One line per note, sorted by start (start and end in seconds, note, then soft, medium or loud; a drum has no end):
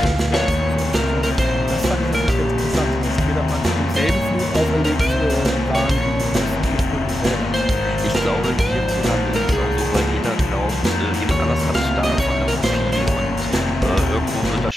0.00 0.47 D2 loud
0.00 0.48 F5 loud
0.00 muted overdriven electric guitar stroke soft
0.00 kick medium
0.05 snare medium
0.19 snare medium
0.33 0.49 F3 medium
0.33 0.49 A#3 medium
0.33 0.48 D4 medium
0.33 0.48 F4 loud
0.33 0.96 C#5 loud
0.33 snare loud
0.48 0.92 D#2 medium
0.48 0.90 D#2 medium
0.48 0.91 A#2 medium
0.48 kick loud
0.48 closed hi-hat medium
0.78 snare soft
0.78 closed hi-hat medium
0.93 1.37 C#2 medium
0.93 1.20 D#2 medium
0.93 1.20 C3 medium
0.93 1.22 A#4 medium
0.93 snare loud
0.93 closed hi-hat medium
1.23 1.37 D#2 medium
1.23 1.37 C3 medium
1.23 1.29 A#4 medium
1.23 snare soft
1.23 closed hi-hat medium
1.38 1.82 A#1 medium
1.38 1.80 D#2 medium
1.38 1.81 C3 medium
1.38 2.14 C5 medium
1.38 kick loud
1.38 snare soft
1.38 closed hi-hat medium
1.68 snare soft
1.68 closed hi-hat medium
1.83 2.27 C2 medium
1.83 2.10 D#2 medium
1.83 2.10 A#2 medium
1.83 snare loud
1.83 closed hi-hat medium
2.12 2.27 D#2 medium
2.12 2.27 A#2 medium
2.12 2.30 A#4 medium
2.12 snare soft
2.12 closed hi-hat medium
2.28 2.72 A#1 medium
2.28 2.70 D#2 medium
2.28 2.71 A#2 medium
2.28 2.99 G4 medium
2.28 kick loud
2.28 snare soft
2.28 closed hi-hat medium
2.58 snare soft
2.58 closed hi-hat medium
2.73 3.17 C#2 medium
2.73 3.00 D#2 medium
2.73 3.00 C3 medium
2.73 snare loud
2.73 closed hi-hat medium
3.03 3.17 D#2 medium
3.03 3.18 C3 medium
3.03 snare soft
3.03 closed hi-hat medium
3.18 3.62 D#2 medium
3.18 3.61 D#2 medium
3.18 3.61 C3 medium
3.18 kick loud
3.18 snare soft
3.18 closed hi-hat medium
3.48 snare soft
3.48 closed hi-hat medium
3.64 3.90 D#2 medium
3.64 4.08 F2 medium
3.64 3.91 A#2 medium
3.64 snare loud
3.64 closed hi-hat medium
3.94 4.07 D#2 medium
3.94 4.08 A#2 medium
3.94 4.57 C#5 loud
3.94 snare soft
3.94 closed hi-hat medium
4.09 4.51 D#2 medium
4.09 4.53 G2 medium
4.09 4.51 A#2 medium
4.09 kick loud
4.09 closed hi-hat medium
4.39 snare soft
4.39 closed hi-hat medium
4.54 4.80 D#2 medium
4.54 4.98 D#2 medium
4.54 4.81 C3 medium
4.54 4.84 A#4 medium
4.54 snare loud
4.54 closed hi-hat medium
4.84 4.97 D#2 medium
4.84 4.98 C3 medium
4.84 4.90 A#4 medium
4.84 snare soft
4.84 closed hi-hat medium
4.99 5.43 C#2 medium
4.99 5.41 D#2 medium
4.99 5.42 C3 medium
4.99 5.74 C5 loud
4.99 kick loud
4.99 snare soft
4.99 closed hi-hat medium
5.30 snare soft
5.30 closed hi-hat medium
5.44 5.88 C2 medium
5.44 5.71 D#2 medium
5.44 5.71 A#2 medium
5.44 snare loud
5.44 closed hi-hat medium
5.74 5.88 D#2 medium
5.74 5.88 A#2 medium
5.74 5.90 C#5 medium
5.74 snare soft
5.74 closed hi-hat medium
5.89 6.33 A#1 medium
5.89 6.31 D#2 medium
5.89 6.32 A#2 medium
5.89 6.60 C#5 medium
5.89 kick loud
5.89 closed hi-hat medium
6.19 snare soft
6.19 closed hi-hat medium
6.34 6.78 G1 medium
6.34 6.61 D#2 medium
6.34 6.61 C3 medium
6.34 snare loud
6.34 closed hi-hat medium
6.63 6.78 D#2 medium
6.63 6.78 C3 medium
6.63 kick medium
6.63 snare soft
6.63 closed hi-hat medium
6.79 7.23 F1 medium
6.79 7.21 D#2 medium
6.79 7.22 C3 medium
6.79 kick loud
6.79 closed hi-hat medium
7.09 snare soft
7.09 closed hi-hat medium
7.24 7.68 G1 medium
7.24 7.51 D#2 medium
7.24 7.51 A#2 medium
7.24 snare loud
7.24 closed hi-hat medium
7.54 7.68 D#2 medium
7.54 7.68 A#2 medium
7.54 8.16 C5 loud
7.54 snare soft
7.54 closed hi-hat medium
7.69 8.13 G#1 medium
7.69 8.12 G#2 medium
7.69 8.12 D#3 medium
7.69 kick loud
7.69 closed hi-hat medium
7.98 snare soft
7.98 closed hi-hat medium
8.14 8.58 F#1 medium
8.14 8.41 G#2 medium
8.14 8.41 F3 medium
8.14 8.43 A#4 medium
8.14 snare loud
8.14 closed hi-hat medium
8.43 8.58 G#2 medium
8.43 8.58 F3 medium
8.43 8.49 A#4 medium
8.43 snare soft
8.43 closed hi-hat medium
8.58 9.03 G#1 medium
8.58 9.01 G#2 medium
8.58 9.02 F3 medium
8.58 9.36 C5 medium
8.58 kick loud
8.58 snare soft
8.58 closed hi-hat medium
8.88 snare soft
8.88 closed hi-hat medium
9.03 9.48 A#1 medium
9.03 9.31 G#2 medium
9.03 9.31 D#3 medium
9.03 snare loud
9.03 closed hi-hat medium
9.33 9.48 G#2 medium
9.33 9.48 D#3 medium
9.33 9.51 A#4 medium
9.33 snare soft
9.33 closed hi-hat medium
9.48 9.93 C2 medium
9.48 9.91 G#2 medium
9.48 9.92 D#3 medium
9.48 10.21 G#4 medium
9.48 kick loud
9.48 closed hi-hat medium
9.78 snare soft
9.78 closed hi-hat medium
9.94 10.22 C#2 medium
9.94 10.21 G#2 medium
9.94 10.21 F3 medium
9.94 snare loud
9.94 closed hi-hat medium
10.24 10.38 G#2 medium
10.24 10.38 F3 medium
10.24 snare soft
10.24 closed hi-hat medium
10.39 10.82 C2 medium
10.39 10.81 G#2 medium
10.39 10.81 F3 medium
10.39 kick loud
10.39 closed hi-hat medium
10.69 snare soft
10.69 closed hi-hat medium
10.83 11.27 F2 medium
10.83 11.11 G#2 medium
10.83 11.11 D#3 medium
10.83 snare loud
10.83 closed hi-hat medium
11.14 11.28 G#2 medium
11.14 11.28 D#3 medium
11.14 snare soft
11.14 closed hi-hat medium
11.28 11.71 D#2 medium
11.28 11.73 D#2 medium
11.28 11.71 A#2 medium
11.28 11.97 A#3 medium
11.28 11.97 C#4 medium
11.28 11.97 F4 medium
11.28 11.98 G4 medium
11.28 11.72 C#5 medium
11.28 kick loud
11.28 snare soft
11.28 closed hi-hat medium
11.59 snare soft
11.59 closed hi-hat medium
11.74 12.17 C#2 medium
11.74 12.00 D#2 medium
11.74 12.01 C3 medium
11.74 12.03 F5 loud
11.74 snare loud
11.74 closed hi-hat medium
12.02 12.17 D#2 medium
12.02 12.17 C3 medium
12.02 12.17 A#3 medium
12.02 12.17 C#4 medium
12.02 12.17 F4 medium
12.02 12.17 G4 medium
12.02 12.19 D#5 medium
12.02 snare soft
12.02 closed hi-hat medium
12.18 12.62 C2 medium
12.18 12.60 D#2 medium
12.18 12.61 C3 medium
12.18 12.50 C#5 medium
12.18 kick loud
12.18 closed hi-hat medium
12.48 12.53 A#4 medium
12.48 snare soft
12.48 closed hi-hat medium
12.63 13.07 A#1 medium
12.63 12.90 D#2 medium
12.63 12.90 A#2 medium
12.63 12.91 C5 medium
12.63 snare loud
12.63 closed hi-hat medium
12.92 13.06 D#2 medium
12.92 13.07 A#2 medium
12.92 13.49 C#5 medium
12.92 snare soft
12.92 closed hi-hat medium
13.07 13.52 G1 medium
13.07 13.50 D#2 medium
13.07 13.50 A#2 medium
13.07 kick loud
13.07 closed hi-hat medium
13.37 snare soft
13.37 closed hi-hat medium
13.52 13.97 F1 medium
13.52 13.79 D#2 medium
13.52 13.80 C3 medium
13.52 snare loud
13.52 closed hi-hat medium
13.81 13.96 D#2 medium
13.81 13.97 C3 medium
13.81 14.39 A#3 medium
13.81 14.40 F4 medium
13.81 14.40 G4 medium
13.81 14.40 C#5 medium
13.81 kick medium
13.81 snare soft
13.81 closed hi-hat medium
13.97 14.25 D#1 medium
13.97 14.40 D#2 medium
13.97 14.40 C3 medium
13.97 kick loud
13.97 closed hi-hat medium
14.27 snare soft
14.27 closed hi-hat medium
14.43 14.71 G1 medium
14.43 14.69 D#2 medium
14.43 14.70 A#2 medium
14.43 snare medium
14.58 mid tom medium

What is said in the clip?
sozusagen für die Veröffentlichung. Das fand ich tatsächlich ganz interessant, dass wir da praktisch demselben Fluch auferlegt äh, waren wie die BBC ursprünglich selber. Ich glaube, hierzulande ist es auch so, weil jeder glaubt, äh, jemand anders hat davon eine Kopie und äh, irgendwo wird das